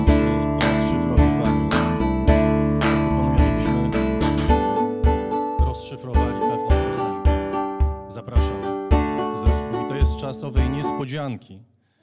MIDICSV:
0, 0, Header, 1, 5, 480
1, 0, Start_track
1, 0, Tempo, 552995
1, 58, Time_signature, 4, 2, 24, 8
1, 9559, End_track
2, 0, Start_track
2, 0, Title_t, "Reed electric piano"
2, 0, Program_c, 0, 4
2, 0, Control_c, 0, 64, 127
2, 49, Note_on_c, 0, 62, 69
2, 60, Note_on_c, 0, 64, 57
2, 69, Note_on_c, 0, 69, 64
2, 71, Control_c, 0, 64, 0
2, 83, Note_on_c, 0, 76, 71
2, 244, Control_c, 0, 64, 127
2, 1936, Note_off_c, 0, 62, 0
2, 1941, Note_off_c, 0, 64, 0
2, 1946, Note_off_c, 0, 69, 0
2, 1953, Note_off_c, 0, 76, 0
2, 1957, Note_on_c, 0, 62, 72
2, 1970, Note_on_c, 0, 64, 72
2, 1981, Note_on_c, 0, 69, 63
2, 1992, Note_on_c, 0, 76, 85
2, 3851, Note_off_c, 0, 62, 0
2, 3857, Note_off_c, 0, 64, 0
2, 3863, Note_off_c, 0, 69, 0
2, 3869, Note_off_c, 0, 76, 0
2, 3906, Control_c, 0, 64, 0
2, 9559, End_track
3, 0, Start_track
3, 0, Title_t, "Nylon-string guitar"
3, 0, Program_c, 1, 24
3, 60, Note_on_c, 1, 50, 85
3, 64, Note_on_c, 1, 57, 73
3, 69, Note_on_c, 1, 62, 84
3, 73, Note_on_c, 1, 64, 90
3, 529, Note_off_c, 1, 50, 0
3, 532, Note_on_c, 1, 50, 74
3, 535, Note_off_c, 1, 57, 0
3, 536, Note_off_c, 1, 64, 0
3, 539, Note_off_c, 1, 62, 0
3, 539, Note_on_c, 1, 57, 77
3, 543, Note_on_c, 1, 62, 77
3, 547, Note_on_c, 1, 64, 86
3, 1009, Note_off_c, 1, 50, 0
3, 1012, Note_on_c, 1, 50, 61
3, 1017, Note_off_c, 1, 57, 0
3, 1021, Note_off_c, 1, 64, 0
3, 1021, Note_on_c, 1, 57, 60
3, 1024, Note_off_c, 1, 62, 0
3, 1027, Note_on_c, 1, 62, 70
3, 1032, Note_on_c, 1, 64, 75
3, 1242, Note_off_c, 1, 64, 0
3, 1253, Note_on_c, 1, 64, 53
3, 1254, Note_off_c, 1, 50, 0
3, 1254, Note_off_c, 1, 62, 0
3, 1258, Note_off_c, 1, 57, 0
3, 1264, Note_on_c, 1, 62, 43
3, 1273, Note_on_c, 1, 57, 38
3, 1489, Note_off_c, 1, 57, 0
3, 1491, Note_on_c, 1, 50, 72
3, 1492, Note_off_c, 1, 62, 0
3, 1494, Note_off_c, 1, 64, 0
3, 1499, Note_on_c, 1, 57, 67
3, 1502, Note_on_c, 1, 62, 66
3, 1507, Note_on_c, 1, 64, 69
3, 1724, Note_off_c, 1, 64, 0
3, 1733, Note_off_c, 1, 50, 0
3, 1733, Note_off_c, 1, 62, 0
3, 1734, Note_on_c, 1, 64, 55
3, 1737, Note_off_c, 1, 57, 0
3, 1743, Note_on_c, 1, 62, 51
3, 1754, Note_on_c, 1, 57, 43
3, 1968, Note_off_c, 1, 57, 0
3, 1970, Note_off_c, 1, 62, 0
3, 1973, Note_on_c, 1, 50, 86
3, 1975, Note_off_c, 1, 64, 0
3, 1979, Note_on_c, 1, 57, 87
3, 1980, Note_on_c, 1, 62, 93
3, 1985, Note_on_c, 1, 64, 89
3, 2442, Note_off_c, 1, 50, 0
3, 2446, Note_on_c, 1, 50, 75
3, 2448, Note_off_c, 1, 57, 0
3, 2451, Note_on_c, 1, 57, 87
3, 2452, Note_off_c, 1, 64, 0
3, 2453, Note_off_c, 1, 62, 0
3, 2456, Note_on_c, 1, 62, 84
3, 2462, Note_on_c, 1, 64, 83
3, 2923, Note_off_c, 1, 50, 0
3, 2927, Note_on_c, 1, 50, 66
3, 2932, Note_off_c, 1, 57, 0
3, 2935, Note_on_c, 1, 57, 53
3, 2938, Note_off_c, 1, 64, 0
3, 2939, Note_off_c, 1, 62, 0
3, 2942, Note_on_c, 1, 62, 66
3, 2949, Note_on_c, 1, 64, 69
3, 3157, Note_off_c, 1, 64, 0
3, 3167, Note_on_c, 1, 64, 52
3, 3169, Note_off_c, 1, 62, 0
3, 3171, Note_off_c, 1, 50, 0
3, 3175, Note_off_c, 1, 57, 0
3, 3179, Note_on_c, 1, 62, 37
3, 3188, Note_on_c, 1, 57, 43
3, 3408, Note_off_c, 1, 57, 0
3, 3410, Note_off_c, 1, 62, 0
3, 3410, Note_on_c, 1, 50, 56
3, 3411, Note_off_c, 1, 64, 0
3, 3418, Note_on_c, 1, 57, 63
3, 3421, Note_on_c, 1, 62, 72
3, 3425, Note_on_c, 1, 64, 73
3, 3639, Note_off_c, 1, 64, 0
3, 3649, Note_on_c, 1, 64, 50
3, 3652, Note_off_c, 1, 62, 0
3, 3653, Note_off_c, 1, 50, 0
3, 3657, Note_off_c, 1, 57, 0
3, 3662, Note_on_c, 1, 62, 46
3, 3672, Note_on_c, 1, 57, 43
3, 3888, Note_off_c, 1, 62, 0
3, 3891, Note_on_c, 1, 55, 76
3, 3892, Note_off_c, 1, 64, 0
3, 3893, Note_off_c, 1, 57, 0
3, 3897, Note_on_c, 1, 59, 70
3, 3898, Note_on_c, 1, 62, 72
3, 3904, Note_on_c, 1, 69, 70
3, 4122, Note_off_c, 1, 69, 0
3, 4132, Note_on_c, 1, 69, 55
3, 4133, Note_off_c, 1, 55, 0
3, 4133, Note_off_c, 1, 62, 0
3, 4136, Note_off_c, 1, 59, 0
3, 4143, Note_on_c, 1, 62, 45
3, 4152, Note_on_c, 1, 59, 40
3, 4372, Note_off_c, 1, 59, 0
3, 4374, Note_off_c, 1, 69, 0
3, 4374, Note_on_c, 1, 55, 51
3, 4379, Note_off_c, 1, 62, 0
3, 4382, Note_on_c, 1, 59, 54
3, 4388, Note_on_c, 1, 62, 49
3, 4394, Note_on_c, 1, 69, 57
3, 4598, Note_off_c, 1, 69, 0
3, 4608, Note_on_c, 1, 69, 43
3, 4609, Note_off_c, 1, 62, 0
3, 4614, Note_off_c, 1, 55, 0
3, 4619, Note_off_c, 1, 59, 0
3, 4620, Note_on_c, 1, 62, 43
3, 4629, Note_on_c, 1, 59, 38
3, 5323, Note_off_c, 1, 59, 0
3, 5325, Note_on_c, 1, 55, 44
3, 5332, Note_off_c, 1, 69, 0
3, 5333, Note_on_c, 1, 59, 43
3, 5336, Note_off_c, 1, 62, 0
3, 5339, Note_on_c, 1, 62, 54
3, 5347, Note_on_c, 1, 69, 54
3, 5555, Note_off_c, 1, 69, 0
3, 5565, Note_on_c, 1, 69, 45
3, 5566, Note_off_c, 1, 62, 0
3, 5570, Note_off_c, 1, 55, 0
3, 5574, Note_off_c, 1, 59, 0
3, 5576, Note_on_c, 1, 62, 40
3, 5584, Note_on_c, 1, 59, 35
3, 5809, Note_off_c, 1, 62, 0
3, 5810, Note_off_c, 1, 69, 0
3, 5810, Note_on_c, 1, 48, 65
3, 5813, Note_off_c, 1, 59, 0
3, 5814, Note_on_c, 1, 52, 77
3, 5816, Note_on_c, 1, 55, 76
3, 5820, Note_on_c, 1, 62, 77
3, 5825, Note_on_c, 1, 67, 75
3, 6042, Note_off_c, 1, 67, 0
3, 6052, Note_off_c, 1, 62, 0
3, 6052, Note_on_c, 1, 67, 48
3, 6053, Note_off_c, 1, 48, 0
3, 6055, Note_off_c, 1, 52, 0
3, 6056, Note_off_c, 1, 55, 0
3, 6062, Note_on_c, 1, 62, 47
3, 6072, Note_on_c, 1, 55, 44
3, 6291, Note_off_c, 1, 55, 0
3, 6293, Note_on_c, 1, 52, 51
3, 6294, Note_off_c, 1, 67, 0
3, 6295, Note_off_c, 1, 62, 0
3, 6301, Note_on_c, 1, 55, 54
3, 6305, Note_on_c, 1, 62, 60
3, 6314, Note_on_c, 1, 67, 56
3, 6524, Note_off_c, 1, 67, 0
3, 6532, Note_off_c, 1, 62, 0
3, 6534, Note_off_c, 1, 52, 0
3, 6534, Note_on_c, 1, 67, 46
3, 6538, Note_off_c, 1, 55, 0
3, 6543, Note_on_c, 1, 62, 47
3, 6553, Note_on_c, 1, 55, 38
3, 7248, Note_off_c, 1, 55, 0
3, 7249, Note_on_c, 1, 52, 48
3, 7255, Note_off_c, 1, 67, 0
3, 7258, Note_on_c, 1, 55, 42
3, 7260, Note_off_c, 1, 62, 0
3, 7264, Note_on_c, 1, 62, 56
3, 7271, Note_on_c, 1, 67, 49
3, 7477, Note_off_c, 1, 67, 0
3, 7488, Note_on_c, 1, 67, 45
3, 7490, Note_off_c, 1, 62, 0
3, 7493, Note_off_c, 1, 52, 0
3, 7497, Note_off_c, 1, 55, 0
3, 7500, Note_on_c, 1, 62, 45
3, 7509, Note_on_c, 1, 55, 40
3, 7729, Note_off_c, 1, 62, 0
3, 7731, Note_on_c, 1, 50, 71
3, 7732, Note_off_c, 1, 55, 0
3, 7732, Note_off_c, 1, 67, 0
3, 7735, Note_on_c, 1, 57, 77
3, 7740, Note_on_c, 1, 62, 76
3, 7744, Note_on_c, 1, 66, 74
3, 7958, Note_off_c, 1, 66, 0
3, 7969, Note_on_c, 1, 66, 59
3, 7970, Note_off_c, 1, 62, 0
3, 7974, Note_off_c, 1, 50, 0
3, 7976, Note_off_c, 1, 57, 0
3, 7980, Note_on_c, 1, 62, 45
3, 7991, Note_on_c, 1, 57, 46
3, 8207, Note_off_c, 1, 57, 0
3, 8210, Note_on_c, 1, 50, 54
3, 8212, Note_off_c, 1, 66, 0
3, 8213, Note_off_c, 1, 62, 0
3, 8217, Note_on_c, 1, 57, 52
3, 8223, Note_on_c, 1, 62, 58
3, 8230, Note_on_c, 1, 66, 53
3, 8436, Note_off_c, 1, 66, 0
3, 8446, Note_on_c, 1, 66, 50
3, 8447, Note_off_c, 1, 62, 0
3, 8453, Note_off_c, 1, 50, 0
3, 8456, Note_off_c, 1, 57, 0
3, 8458, Note_on_c, 1, 62, 49
3, 8467, Note_on_c, 1, 57, 41
3, 9164, Note_off_c, 1, 57, 0
3, 9166, Note_on_c, 1, 50, 43
3, 9169, Note_off_c, 1, 62, 0
3, 9175, Note_on_c, 1, 57, 42
3, 9179, Note_on_c, 1, 62, 45
3, 9183, Note_off_c, 1, 66, 0
3, 9187, Note_on_c, 1, 66, 48
3, 9394, Note_off_c, 1, 66, 0
3, 9405, Note_off_c, 1, 62, 0
3, 9405, Note_on_c, 1, 66, 49
3, 9411, Note_off_c, 1, 50, 0
3, 9415, Note_off_c, 1, 57, 0
3, 9415, Note_on_c, 1, 62, 47
3, 9426, Note_on_c, 1, 57, 35
3, 9559, Note_off_c, 1, 57, 0
3, 9559, Note_off_c, 1, 62, 0
3, 9559, Note_off_c, 1, 66, 0
3, 9559, End_track
4, 0, Start_track
4, 0, Title_t, "Fretless electric bass"
4, 0, Program_c, 2, 35
4, 63, Note_on_c, 2, 38, 86
4, 744, Note_off_c, 2, 38, 0
4, 779, Note_on_c, 2, 40, 76
4, 975, Note_off_c, 2, 40, 0
4, 1018, Note_on_c, 2, 50, 93
4, 1214, Note_off_c, 2, 50, 0
4, 1255, Note_on_c, 2, 38, 86
4, 1452, Note_off_c, 2, 38, 0
4, 1497, Note_on_c, 2, 40, 63
4, 1693, Note_off_c, 2, 40, 0
4, 1737, Note_on_c, 2, 36, 95
4, 1933, Note_off_c, 2, 36, 0
4, 1977, Note_on_c, 2, 38, 87
4, 2661, Note_off_c, 2, 38, 0
4, 2695, Note_on_c, 2, 38, 77
4, 2892, Note_off_c, 2, 38, 0
4, 2933, Note_on_c, 2, 33, 84
4, 3131, Note_off_c, 2, 33, 0
4, 3175, Note_on_c, 2, 38, 79
4, 3372, Note_off_c, 2, 38, 0
4, 3412, Note_on_c, 2, 36, 62
4, 3610, Note_off_c, 2, 36, 0
4, 3650, Note_on_c, 2, 38, 85
4, 3849, Note_off_c, 2, 38, 0
4, 9559, End_track
5, 0, Start_track
5, 0, Title_t, "Drums"
5, 62, Note_on_c, 9, 36, 101
5, 149, Note_off_c, 9, 36, 0
5, 537, Note_on_c, 9, 39, 102
5, 540, Note_off_c, 9, 39, 0
5, 540, Note_on_c, 9, 39, 70
5, 627, Note_off_c, 9, 39, 0
5, 1018, Note_on_c, 9, 36, 95
5, 1105, Note_off_c, 9, 36, 0
5, 1261, Note_on_c, 9, 39, 67
5, 1348, Note_off_c, 9, 39, 0
5, 1496, Note_on_c, 9, 39, 97
5, 1498, Note_off_c, 9, 39, 0
5, 1498, Note_on_c, 9, 39, 72
5, 1584, Note_off_c, 9, 39, 0
5, 1977, Note_on_c, 9, 36, 107
5, 2063, Note_off_c, 9, 36, 0
5, 2451, Note_on_c, 9, 39, 105
5, 2457, Note_off_c, 9, 39, 0
5, 2457, Note_on_c, 9, 39, 70
5, 2544, Note_off_c, 9, 39, 0
5, 2933, Note_on_c, 9, 36, 92
5, 3020, Note_off_c, 9, 36, 0
5, 3177, Note_on_c, 9, 39, 66
5, 3264, Note_off_c, 9, 39, 0
5, 3413, Note_on_c, 9, 39, 68
5, 3500, Note_off_c, 9, 39, 0
5, 3650, Note_on_c, 9, 38, 81
5, 3737, Note_off_c, 9, 38, 0
5, 3795, Note_on_c, 9, 38, 77
5, 3882, Note_off_c, 9, 38, 0
5, 3891, Note_on_c, 9, 36, 74
5, 3978, Note_off_c, 9, 36, 0
5, 4372, Note_on_c, 9, 36, 98
5, 4459, Note_off_c, 9, 36, 0
5, 4852, Note_on_c, 9, 36, 81
5, 4939, Note_off_c, 9, 36, 0
5, 5334, Note_on_c, 9, 36, 81
5, 5421, Note_off_c, 9, 36, 0
5, 5814, Note_on_c, 9, 36, 88
5, 5901, Note_off_c, 9, 36, 0
5, 6295, Note_on_c, 9, 36, 99
5, 6382, Note_off_c, 9, 36, 0
5, 6773, Note_on_c, 9, 36, 79
5, 6860, Note_off_c, 9, 36, 0
5, 7254, Note_on_c, 9, 36, 93
5, 7341, Note_off_c, 9, 36, 0
5, 7733, Note_on_c, 9, 36, 93
5, 7820, Note_off_c, 9, 36, 0
5, 8213, Note_on_c, 9, 36, 98
5, 8300, Note_off_c, 9, 36, 0
5, 8691, Note_on_c, 9, 36, 89
5, 8778, Note_off_c, 9, 36, 0
5, 9172, Note_on_c, 9, 36, 80
5, 9259, Note_off_c, 9, 36, 0
5, 9559, End_track
0, 0, End_of_file